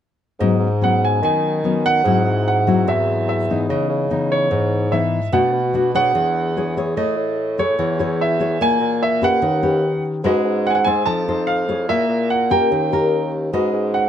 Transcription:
0.39 bassoon G#2, nylon-string guitar G#2 F#3 B3 C#4, grand piano D#5
0.59 bassoon G#2
0.81 nylon-string guitar F#3 B3 C#4, grand piano F#5
1.05 grand piano G#5
1.22 bassoon D#3, nylon-string guitar D#3, grand piano G#5
1.64 nylon-string guitar F#3 B3 C#4
1.86 grand piano F#5
2.04 bassoon G#2, nylon-string guitar G#2 F#3 C4 E4
2.24 bassoon G#2
2.48 grand piano F#5
2.67 nylon-string guitar F#3 C4 E4
2.87 bassoon E2, nylon-string guitar G#2, grand piano E5
3.29 grand piano E5
3.50 nylon-string guitar E3 B3 D#4
3.69 bassoon C#3, nylon-string guitar C#3, grand piano D#5
3.89 bassoon C#3
4.10 nylon-string guitar E3 B3 D#4
4.32 grand piano C#5
4.50 bassoon G#2, nylon-string guitar G#2
4.92 nylon-string guitar E3 B3 D#4, grand piano E5
5.32 bassoon B2, nylon-string guitar B2 A3 D4 F#4, grand piano F#5
5.53 bassoon B2
5.73 nylon-string guitar A3 D4 F#4
5.95 nylon-string guitar D4 G#4 C#5, grand piano F#5
6.14 bassoon E2, nylon-string guitar E3
6.57 nylon-string guitar D4 G#4 C#5
6.77 nylon-string guitar E4 G#4 C#5
6.96 bassoon A2, nylon-string guitar A3, grand piano D#5
7.16 bassoon A2
7.58 nylon-string guitar E4 G#4 C#5, grand piano C#5
7.79 bassoon E2, nylon-string guitar E3
7.99 nylon-string guitar E4 G#4 C#5
8.21 grand piano E5
8.40 nylon-string guitar E4 G#4 C#5
8.60 bassoon A#2, nylon-string guitar A#3, grand piano G#5
8.80 bassoon A#2
9.03 grand piano E5
9.22 nylon-string guitar C#4 G4 B4, grand piano F#5
9.42 bassoon D#2, nylon-string guitar D#3
9.63 nylon-string guitar C#4 G4 B4
10.24 bassoon G#2, nylon-string guitar G#3 C#4 F#4 B4, grand piano D#5
10.44 bassoon G#2
10.67 grand piano F#5 G#5
10.75 grand piano F#5
10.85 nylon-string guitar D#4 A4 C5, grand piano G#5
11.06 bassoon F2, nylon-string guitar F3, grand piano A5
11.28 nylon-string guitar D#4 A4 C5
11.47 grand piano F5
11.68 nylon-string guitar E4 G#4 C#5
11.88 bassoon A#2, nylon-string guitar A#3, grand piano E5
12.08 bassoon A#2
12.30 grand piano F#5
12.50 nylon-string guitar C#4 G4 A#4, grand piano G5
12.70 bassoon D#2, nylon-string guitar D#3
12.92 nylon-string guitar C#4 G4 A#4
13.53 bassoon G#2, nylon-string guitar G#3 C#4 F#4 B4, grand piano D#5
13.73 bassoon G#2
13.94 grand piano F#5

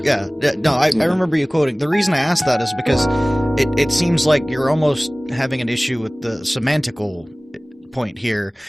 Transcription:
Already playing: fingered electric bass F#1, tine electric piano A#3 D#4 E4 G#4 A#4
1.93 tine electric piano G#5
2.42 tine electric piano F#5
2.86 tine electric piano B3 C#4
2.92 fingered electric bass G#1, tine electric piano D#4 F#4
2.99 tine electric piano A#4

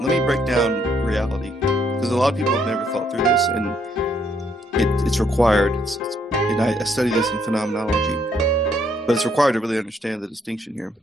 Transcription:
0.06 upright bass C2, ukulele C4 E4 G4 C5, resonator guitar played with a steel bar C5
0.53 ukulele C4 E4 C5, resonator guitar played with a steel bar A#4
0.84 upright bass C2, ukulele C4 E4 G4 C5
1.62 upright bass G2, ukulele C4 E4 G4 C5
1.67 resonator guitar played with a steel bar C5
2.40 ukulele C4 E4 G4 C5
2.46 resonator guitar played with a steel bar E5
2.86 ukulele C4 E4 C5
3.18 upright bass F2, ukulele F4 G4 G#4 C5
3.25 resonator guitar played with a steel bar F5
3.63 ukulele F4 G#4 C5
3.96 upright bass F2, ukulele F4 G4 G#4 C5
4.73 upright bass C2, ukulele F4 G4 G#4 C5
5.52 ukulele F4 G4 G#4 C5
6.00 ukulele F4 G#4 C5
6.31 upright bass G#1, ukulele D#4 G#4 C5 D#5, resonator guitar played with a steel bar G#4
7.10 ukulele D#4 G#4 C5 D#5
7.15 resonator guitar played with a steel bar C5
7.72 resonator guitar played with a steel bar A#4
7.88 upright bass D#2, ukulele D#4 G#4 C5 D#5
7.92 resonator guitar played with a steel bar C5
8.32 upright bass D#2, ukulele D#4 G#4 D#5
8.40 resonator guitar played with a steel bar C#5
8.64 ukulele D#4 G#4 C5 D#5
8.72 resonator guitar played with a steel bar D5
8.89 resonator guitar played with a steel bar D#5
9.09 ukulele D#4 G#4 D#5
9.17 resonator guitar played with a steel bar D#5

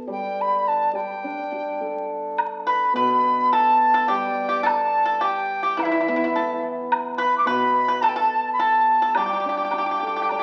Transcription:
0.07 hammered dulcimer G3
0.12 dizi G5
0.41 dizi B5
0.68 dizi A5
0.88 dizi A5
0.93 hammered dulcimer G3, dizi G5
1.24 hammered dulcimer D4
1.52 hammered dulcimer G4
1.81 hammered dulcimer A4
2.38 high woodblock
2.67 pipa B4, dizi B5
2.94 hammered dulcimer B2, pipa B4, dizi B5
3.52 pipa A4, dizi A5, high woodblock
3.94 pipa A4
4.08 hammered dulcimer G3, pipa G4, dizi G5
4.49 pipa G4
4.63 pipa A4, high woodblock
4.68 dizi A5
5.05 pipa A4
5.21 pipa G4
5.25 dizi G5
5.63 pipa G4
5.77 hammered dulcimer E3, pipa E4, high woodblock
5.83 pipa E4, dizi E5
5.92 pipa E4
6.01 pipa E4
6.08 hammered dulcimer B3, pipa E4
6.16 pipa E4
6.24 pipa E4
6.36 hammered dulcimer E4, pipa A4
6.92 high woodblock
7.17 pipa B4, dizi B5
7.38 dizi D6
7.46 hammered dulcimer B2, pipa B4, dizi B5
7.88 pipa B4
8.02 pipa A4, dizi A5, high woodblock
8.09 dizi G5
8.16 pipa A4, dizi A5
8.53 dizi B5
8.59 pipa A4, dizi A5
9.02 pipa A4
9.08 dizi A5
9.15 hammered dulcimer G3, pipa G4, dizi G5, high woodblock
9.26 pipa G4
9.33 pipa G4
9.40 pipa G4
9.46 hammered dulcimer D4, pipa G4
9.57 pipa G4
9.65 pipa G4
9.71 pipa G4, hammered dulcimer G4, high woodblock
9.78 pipa G4
9.86 pipa G4
9.91 pipa G4
10.00 pipa G4, hammered dulcimer A4
10.07 pipa G4
10.16 pipa G4
10.22 pipa G4
10.29 pipa G4, hammered dulcimer D5, high woodblock
10.39 pipa G4

